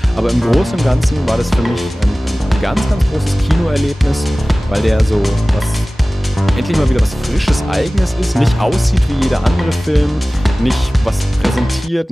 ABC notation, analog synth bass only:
X:1
M:4/4
L:1/16
Q:1/4=121
K:Bblyd
V:1 name="Analog synth bass" clef=bass
B,,,3 B,,3 B,,,3 F,,,3 F,,3 z | C,,3 G,,,3 C,,3 G,,,3 G,,,3 z | D,,3 D,,,3 D,,3 A,,,3 A,,,3 z | G,,,3 G,,3 G,,,3 D,,,3 D,,3 z |
B,,,3 B,,3 B,,,3 F,,,3 F,,3 z | C,,3 G,,,3 C,,3 G,,,3 C,,3 z |]